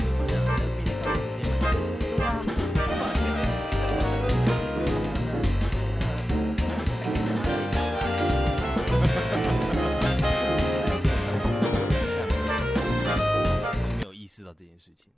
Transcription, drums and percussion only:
0.00 kick
0.28 kick, hi-hat pedal, ride
0.46 ride
0.57 kick, ride
0.86 kick, hi-hat pedal, ride
1.03 ride
1.15 kick, ride
1.43 kick, hi-hat pedal, ride
1.61 snare, ride
1.72 kick, ride
2.00 kick, hi-hat pedal, ride
2.18 kick
2.47 snare
2.58 snare, hi-hat pedal
2.75 kick, crash
2.87 kick
2.96 snare
3.06 snare
3.15 kick, hi-hat pedal, ride
3.43 kick, ride
3.72 kick, hi-hat pedal, ride
3.89 ride
4.00 kick, ride
4.29 kick, hi-hat pedal, ride
4.46 snare, ride
4.86 kick, hi-hat pedal, ride
5.04 ride
5.15 kick, ride
5.43 kick, hi-hat pedal, ride
5.61 snare, ride
5.72 kick, ride
6.01 kick, hi-hat pedal, ride
6.18 ride
6.29 kick, ride
6.58 kick, hi-hat pedal, ride
6.68 snare
6.77 snare
6.86 kick, ride
7.04 ride
7.15 kick, hi-hat pedal, ride
7.25 snare
7.35 snare
7.44 kick, ride
7.72 kick, hi-hat pedal, ride
8.01 kick, ride
8.17 ride
8.28 kick, hi-hat pedal
8.46 kick, ride
8.58 kick, ride
8.76 snare
8.87 kick, hi-hat pedal, ride
9.05 kick, crash
9.33 ride
9.44 kick, hi-hat pedal, ride
9.62 ride
9.73 kick, ride
10.01 kick, snare, hi-hat pedal, ride
10.19 kick, ride
10.30 kick
10.58 kick, hi-hat pedal, ride
10.76 ride
10.87 kick, ride
11.04 kick, crash
11.16 hi-hat pedal
11.33 mid tom
11.44 mid tom
11.62 snare
11.73 snare, hi-hat pedal
11.90 kick, crash
12.01 kick
12.30 kick, hi-hat pedal, ride
12.47 ride
12.58 kick, ride
12.75 snare, ride
12.87 hi-hat pedal
12.97 snare
13.05 snare, ride
13.16 kick, ride
13.44 kick, hi-hat pedal, ride
13.73 kick, ride
13.90 ride

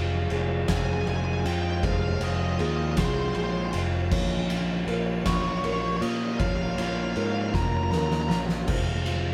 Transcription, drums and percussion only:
0.30 ride
0.68 kick, snare, ride
1.07 ride
1.46 ride
1.83 kick, ride
2.21 ride
2.59 ride
2.97 kick, snare, ride
3.35 ride
3.73 ride
4.11 kick, crash
4.50 ride
4.88 ride
5.26 kick, snare, ride
5.64 ride
6.02 ride
6.40 kick, ride
6.78 ride
7.16 ride
7.54 kick, snare
7.92 snare
8.11 snare
8.30 snare
8.49 snare
8.68 kick, crash
9.06 ride

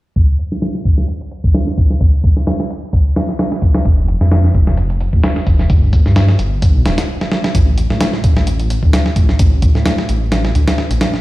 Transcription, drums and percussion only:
0.16 kick, closed hi-hat
0.39 closed hi-hat
0.52 snare
0.62 snare, closed hi-hat
0.75 snare
0.85 kick, closed hi-hat
0.98 snare
1.08 closed hi-hat
1.21 closed hi-hat
1.31 closed hi-hat
1.44 kick
1.54 snare, closed hi-hat
1.67 snare
1.78 kick, closed hi-hat
1.90 snare
2.01 kick, closed hi-hat
2.24 kick, closed hi-hat
2.37 snare
2.47 snare, closed hi-hat
2.60 snare
2.70 closed hi-hat
2.93 kick, closed hi-hat
3.16 snare, closed hi-hat
3.29 snare
3.39 snare, closed hi-hat
3.52 snare
3.62 kick, closed hi-hat
3.75 snare, closed hi-hat
3.85 kick, closed hi-hat
4.08 closed hi-hat
4.21 snare
4.32 snare, closed hi-hat
4.44 snare
4.54 kick, closed hi-hat
4.67 snare
4.77 closed hi-hat
4.90 closed hi-hat
5.00 closed hi-hat
5.13 kick
5.24 snare, closed hi-hat
5.36 snare
5.47 kick, closed hi-hat
5.59 snare
5.70 kick, closed hi-hat
5.93 kick, closed hi-hat
6.06 snare
6.16 snare, closed hi-hat
6.29 snare
6.39 closed hi-hat
6.62 kick, closed hi-hat
6.86 snare, closed hi-hat
6.98 snare, closed hi-hat
7.21 snare
7.32 snare
7.44 snare
7.55 kick, closed hi-hat
7.78 closed hi-hat
7.90 snare
8.01 snare, closed hi-hat
8.13 snare
8.24 kick, closed hi-hat
8.37 snare
8.47 closed hi-hat
8.60 closed hi-hat
8.70 closed hi-hat
8.83 kick
8.93 snare, closed hi-hat
9.06 snare
9.16 kick, closed hi-hat
9.29 snare
9.39 kick, closed hi-hat
9.62 kick, closed hi-hat
9.75 snare
9.86 snare, closed hi-hat
9.98 snare
10.09 closed hi-hat
10.32 snare, closed hi-hat
10.45 snare
10.55 closed hi-hat
10.68 snare, closed hi-hat
10.78 snare
10.91 closed hi-hat
11.01 snare, closed hi-hat
11.14 snare

